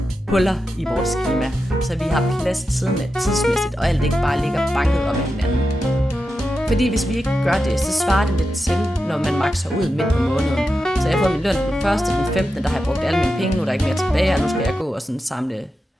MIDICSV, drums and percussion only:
0, 0, Header, 1, 2, 480
1, 0, Start_track
1, 0, Tempo, 285442
1, 1609, Time_signature, 4, 2, 24, 8
1, 24911, End_track
2, 0, Start_track
2, 0, Title_t, "Drums"
2, 170, Note_on_c, 9, 42, 52
2, 338, Note_off_c, 9, 42, 0
2, 646, Note_on_c, 9, 36, 31
2, 646, Note_on_c, 9, 46, 45
2, 814, Note_off_c, 9, 36, 0
2, 814, Note_off_c, 9, 46, 0
2, 1130, Note_on_c, 9, 42, 59
2, 1131, Note_on_c, 9, 37, 65
2, 1298, Note_off_c, 9, 42, 0
2, 1299, Note_off_c, 9, 37, 0
2, 1607, Note_on_c, 9, 36, 32
2, 1615, Note_on_c, 9, 46, 44
2, 1775, Note_off_c, 9, 36, 0
2, 1783, Note_off_c, 9, 46, 0
2, 2087, Note_on_c, 9, 42, 54
2, 2255, Note_off_c, 9, 42, 0
2, 2380, Note_on_c, 9, 46, 36
2, 2382, Note_on_c, 9, 38, 40
2, 2549, Note_off_c, 9, 46, 0
2, 2550, Note_off_c, 9, 38, 0
2, 2562, Note_on_c, 9, 46, 46
2, 2564, Note_on_c, 9, 38, 35
2, 2566, Note_on_c, 9, 36, 34
2, 2730, Note_off_c, 9, 46, 0
2, 2732, Note_off_c, 9, 38, 0
2, 2734, Note_off_c, 9, 36, 0
2, 2860, Note_on_c, 9, 36, 52
2, 3028, Note_off_c, 9, 36, 0
2, 3043, Note_on_c, 9, 42, 57
2, 3045, Note_on_c, 9, 37, 64
2, 3211, Note_off_c, 9, 42, 0
2, 3213, Note_off_c, 9, 37, 0
2, 3347, Note_on_c, 9, 46, 35
2, 3516, Note_off_c, 9, 46, 0
2, 3537, Note_on_c, 9, 36, 35
2, 3543, Note_on_c, 9, 46, 46
2, 3705, Note_off_c, 9, 36, 0
2, 3711, Note_off_c, 9, 46, 0
2, 4020, Note_on_c, 9, 42, 55
2, 4188, Note_off_c, 9, 42, 0
2, 4318, Note_on_c, 9, 46, 36
2, 4486, Note_off_c, 9, 46, 0
2, 4506, Note_on_c, 9, 36, 37
2, 4506, Note_on_c, 9, 46, 46
2, 4674, Note_off_c, 9, 36, 0
2, 4675, Note_off_c, 9, 46, 0
2, 4986, Note_on_c, 9, 42, 60
2, 4987, Note_on_c, 9, 37, 61
2, 5154, Note_off_c, 9, 42, 0
2, 5156, Note_off_c, 9, 37, 0
2, 5277, Note_on_c, 9, 46, 40
2, 5445, Note_off_c, 9, 46, 0
2, 5463, Note_on_c, 9, 46, 47
2, 5464, Note_on_c, 9, 36, 32
2, 5631, Note_off_c, 9, 46, 0
2, 5632, Note_off_c, 9, 36, 0
2, 5936, Note_on_c, 9, 42, 58
2, 6104, Note_off_c, 9, 42, 0
2, 6417, Note_on_c, 9, 46, 47
2, 6422, Note_on_c, 9, 36, 31
2, 6585, Note_off_c, 9, 46, 0
2, 6590, Note_off_c, 9, 36, 0
2, 6905, Note_on_c, 9, 42, 59
2, 6907, Note_on_c, 9, 37, 67
2, 7073, Note_off_c, 9, 42, 0
2, 7075, Note_off_c, 9, 37, 0
2, 7191, Note_on_c, 9, 46, 38
2, 7359, Note_off_c, 9, 46, 0
2, 7379, Note_on_c, 9, 36, 36
2, 7380, Note_on_c, 9, 46, 45
2, 7547, Note_off_c, 9, 36, 0
2, 7548, Note_off_c, 9, 46, 0
2, 7852, Note_on_c, 9, 42, 57
2, 8020, Note_off_c, 9, 42, 0
2, 8149, Note_on_c, 9, 36, 85
2, 8149, Note_on_c, 9, 49, 71
2, 8317, Note_off_c, 9, 36, 0
2, 8318, Note_off_c, 9, 49, 0
2, 8622, Note_on_c, 9, 38, 65
2, 8791, Note_off_c, 9, 38, 0
2, 8812, Note_on_c, 9, 38, 61
2, 8980, Note_off_c, 9, 38, 0
2, 9099, Note_on_c, 9, 49, 67
2, 9106, Note_on_c, 9, 36, 75
2, 9267, Note_off_c, 9, 49, 0
2, 9274, Note_off_c, 9, 36, 0
2, 9592, Note_on_c, 9, 51, 42
2, 9760, Note_off_c, 9, 51, 0
2, 9777, Note_on_c, 9, 36, 17
2, 9777, Note_on_c, 9, 44, 47
2, 9777, Note_on_c, 9, 51, 66
2, 9779, Note_on_c, 9, 38, 61
2, 9945, Note_off_c, 9, 36, 0
2, 9945, Note_off_c, 9, 44, 0
2, 9945, Note_off_c, 9, 51, 0
2, 9947, Note_off_c, 9, 38, 0
2, 10070, Note_on_c, 9, 36, 50
2, 10238, Note_off_c, 9, 36, 0
2, 10259, Note_on_c, 9, 36, 23
2, 10261, Note_on_c, 9, 51, 57
2, 10427, Note_off_c, 9, 36, 0
2, 10429, Note_off_c, 9, 51, 0
2, 10556, Note_on_c, 9, 38, 43
2, 10725, Note_off_c, 9, 38, 0
2, 10738, Note_on_c, 9, 36, 24
2, 10745, Note_on_c, 9, 44, 62
2, 10745, Note_on_c, 9, 51, 66
2, 10747, Note_on_c, 9, 38, 69
2, 10907, Note_off_c, 9, 36, 0
2, 10913, Note_off_c, 9, 44, 0
2, 10913, Note_off_c, 9, 51, 0
2, 10915, Note_off_c, 9, 38, 0
2, 11036, Note_on_c, 9, 51, 40
2, 11204, Note_off_c, 9, 51, 0
2, 11220, Note_on_c, 9, 36, 21
2, 11226, Note_on_c, 9, 51, 58
2, 11388, Note_off_c, 9, 36, 0
2, 11395, Note_off_c, 9, 51, 0
2, 11700, Note_on_c, 9, 36, 23
2, 11704, Note_on_c, 9, 44, 64
2, 11704, Note_on_c, 9, 51, 63
2, 11706, Note_on_c, 9, 38, 60
2, 11868, Note_off_c, 9, 36, 0
2, 11872, Note_off_c, 9, 44, 0
2, 11872, Note_off_c, 9, 51, 0
2, 11874, Note_off_c, 9, 38, 0
2, 11996, Note_on_c, 9, 51, 43
2, 12164, Note_off_c, 9, 51, 0
2, 12180, Note_on_c, 9, 36, 19
2, 12180, Note_on_c, 9, 51, 58
2, 12348, Note_off_c, 9, 36, 0
2, 12348, Note_off_c, 9, 51, 0
2, 12657, Note_on_c, 9, 44, 61
2, 12657, Note_on_c, 9, 51, 70
2, 12659, Note_on_c, 9, 36, 21
2, 12659, Note_on_c, 9, 38, 70
2, 12825, Note_off_c, 9, 44, 0
2, 12825, Note_off_c, 9, 51, 0
2, 12827, Note_off_c, 9, 36, 0
2, 12827, Note_off_c, 9, 38, 0
2, 12947, Note_on_c, 9, 51, 41
2, 13115, Note_off_c, 9, 51, 0
2, 13139, Note_on_c, 9, 51, 65
2, 13140, Note_on_c, 9, 36, 18
2, 13307, Note_off_c, 9, 51, 0
2, 13308, Note_off_c, 9, 36, 0
2, 13617, Note_on_c, 9, 36, 25
2, 13618, Note_on_c, 9, 44, 57
2, 13618, Note_on_c, 9, 51, 71
2, 13619, Note_on_c, 9, 38, 66
2, 13785, Note_off_c, 9, 36, 0
2, 13786, Note_off_c, 9, 44, 0
2, 13786, Note_off_c, 9, 51, 0
2, 13787, Note_off_c, 9, 38, 0
2, 13910, Note_on_c, 9, 51, 46
2, 14078, Note_off_c, 9, 51, 0
2, 14097, Note_on_c, 9, 36, 20
2, 14097, Note_on_c, 9, 51, 61
2, 14265, Note_off_c, 9, 36, 0
2, 14265, Note_off_c, 9, 51, 0
2, 14574, Note_on_c, 9, 44, 55
2, 14574, Note_on_c, 9, 51, 74
2, 14576, Note_on_c, 9, 36, 26
2, 14576, Note_on_c, 9, 38, 69
2, 14742, Note_off_c, 9, 44, 0
2, 14742, Note_off_c, 9, 51, 0
2, 14744, Note_off_c, 9, 38, 0
2, 14745, Note_off_c, 9, 36, 0
2, 14869, Note_on_c, 9, 51, 42
2, 15038, Note_off_c, 9, 51, 0
2, 15056, Note_on_c, 9, 36, 25
2, 15060, Note_on_c, 9, 51, 58
2, 15224, Note_off_c, 9, 36, 0
2, 15228, Note_off_c, 9, 51, 0
2, 15536, Note_on_c, 9, 44, 61
2, 15536, Note_on_c, 9, 51, 69
2, 15537, Note_on_c, 9, 36, 22
2, 15538, Note_on_c, 9, 38, 70
2, 15705, Note_off_c, 9, 36, 0
2, 15705, Note_off_c, 9, 44, 0
2, 15705, Note_off_c, 9, 51, 0
2, 15706, Note_off_c, 9, 38, 0
2, 16018, Note_on_c, 9, 36, 18
2, 16020, Note_on_c, 9, 51, 57
2, 16186, Note_off_c, 9, 36, 0
2, 16189, Note_off_c, 9, 51, 0
2, 16504, Note_on_c, 9, 44, 62
2, 16506, Note_on_c, 9, 47, 49
2, 16672, Note_off_c, 9, 44, 0
2, 16674, Note_off_c, 9, 47, 0
2, 16795, Note_on_c, 9, 47, 58
2, 16963, Note_off_c, 9, 47, 0
2, 16981, Note_on_c, 9, 36, 74
2, 16982, Note_on_c, 9, 49, 77
2, 17150, Note_off_c, 9, 36, 0
2, 17150, Note_off_c, 9, 49, 0
2, 17463, Note_on_c, 9, 36, 21
2, 17463, Note_on_c, 9, 44, 60
2, 17463, Note_on_c, 9, 51, 73
2, 17464, Note_on_c, 9, 38, 73
2, 17631, Note_off_c, 9, 36, 0
2, 17631, Note_off_c, 9, 44, 0
2, 17631, Note_off_c, 9, 51, 0
2, 17632, Note_off_c, 9, 38, 0
2, 17941, Note_on_c, 9, 36, 22
2, 17942, Note_on_c, 9, 51, 60
2, 18110, Note_off_c, 9, 36, 0
2, 18111, Note_off_c, 9, 51, 0
2, 18419, Note_on_c, 9, 36, 26
2, 18420, Note_on_c, 9, 44, 69
2, 18420, Note_on_c, 9, 51, 70
2, 18422, Note_on_c, 9, 38, 74
2, 18587, Note_off_c, 9, 36, 0
2, 18588, Note_off_c, 9, 44, 0
2, 18588, Note_off_c, 9, 51, 0
2, 18590, Note_off_c, 9, 38, 0
2, 18705, Note_on_c, 9, 51, 41
2, 18874, Note_off_c, 9, 51, 0
2, 18897, Note_on_c, 9, 36, 23
2, 18901, Note_on_c, 9, 51, 66
2, 19065, Note_off_c, 9, 36, 0
2, 19069, Note_off_c, 9, 51, 0
2, 19373, Note_on_c, 9, 44, 62
2, 19373, Note_on_c, 9, 51, 70
2, 19375, Note_on_c, 9, 38, 70
2, 19377, Note_on_c, 9, 36, 25
2, 19541, Note_off_c, 9, 44, 0
2, 19541, Note_off_c, 9, 51, 0
2, 19543, Note_off_c, 9, 38, 0
2, 19545, Note_off_c, 9, 36, 0
2, 19857, Note_on_c, 9, 36, 27
2, 19858, Note_on_c, 9, 51, 67
2, 20025, Note_off_c, 9, 36, 0
2, 20026, Note_off_c, 9, 51, 0
2, 20338, Note_on_c, 9, 36, 25
2, 20345, Note_on_c, 9, 44, 55
2, 20345, Note_on_c, 9, 51, 70
2, 20346, Note_on_c, 9, 38, 74
2, 20506, Note_off_c, 9, 36, 0
2, 20513, Note_off_c, 9, 44, 0
2, 20513, Note_off_c, 9, 51, 0
2, 20515, Note_off_c, 9, 38, 0
2, 20631, Note_on_c, 9, 51, 45
2, 20799, Note_off_c, 9, 51, 0
2, 20821, Note_on_c, 9, 36, 26
2, 20828, Note_on_c, 9, 51, 66
2, 20989, Note_off_c, 9, 36, 0
2, 20996, Note_off_c, 9, 51, 0
2, 21300, Note_on_c, 9, 36, 22
2, 21301, Note_on_c, 9, 44, 51
2, 21301, Note_on_c, 9, 51, 67
2, 21303, Note_on_c, 9, 38, 71
2, 21468, Note_off_c, 9, 36, 0
2, 21469, Note_off_c, 9, 44, 0
2, 21469, Note_off_c, 9, 51, 0
2, 21471, Note_off_c, 9, 38, 0
2, 21591, Note_on_c, 9, 36, 58
2, 21601, Note_on_c, 9, 51, 48
2, 21759, Note_off_c, 9, 36, 0
2, 21769, Note_off_c, 9, 51, 0
2, 21778, Note_on_c, 9, 36, 20
2, 21780, Note_on_c, 9, 51, 61
2, 21946, Note_off_c, 9, 36, 0
2, 21948, Note_off_c, 9, 51, 0
2, 22251, Note_on_c, 9, 36, 22
2, 22251, Note_on_c, 9, 44, 70
2, 22251, Note_on_c, 9, 51, 71
2, 22252, Note_on_c, 9, 38, 77
2, 22419, Note_off_c, 9, 44, 0
2, 22419, Note_off_c, 9, 51, 0
2, 22420, Note_off_c, 9, 36, 0
2, 22420, Note_off_c, 9, 38, 0
2, 22730, Note_on_c, 9, 36, 19
2, 22732, Note_on_c, 9, 51, 62
2, 22898, Note_off_c, 9, 36, 0
2, 22900, Note_off_c, 9, 51, 0
2, 23198, Note_on_c, 9, 44, 67
2, 23198, Note_on_c, 9, 51, 76
2, 23200, Note_on_c, 9, 38, 72
2, 23204, Note_on_c, 9, 36, 28
2, 23367, Note_off_c, 9, 44, 0
2, 23367, Note_off_c, 9, 51, 0
2, 23368, Note_off_c, 9, 38, 0
2, 23372, Note_off_c, 9, 36, 0
2, 23489, Note_on_c, 9, 51, 70
2, 23657, Note_off_c, 9, 51, 0
2, 23679, Note_on_c, 9, 36, 25
2, 23848, Note_off_c, 9, 36, 0
2, 23969, Note_on_c, 9, 38, 40
2, 24138, Note_off_c, 9, 38, 0
2, 24158, Note_on_c, 9, 44, 67
2, 24158, Note_on_c, 9, 51, 76
2, 24159, Note_on_c, 9, 36, 25
2, 24160, Note_on_c, 9, 38, 83
2, 24326, Note_off_c, 9, 44, 0
2, 24326, Note_off_c, 9, 51, 0
2, 24327, Note_off_c, 9, 36, 0
2, 24328, Note_off_c, 9, 38, 0
2, 24633, Note_on_c, 9, 51, 62
2, 24636, Note_on_c, 9, 36, 27
2, 24801, Note_off_c, 9, 51, 0
2, 24805, Note_off_c, 9, 36, 0
2, 24911, End_track
0, 0, End_of_file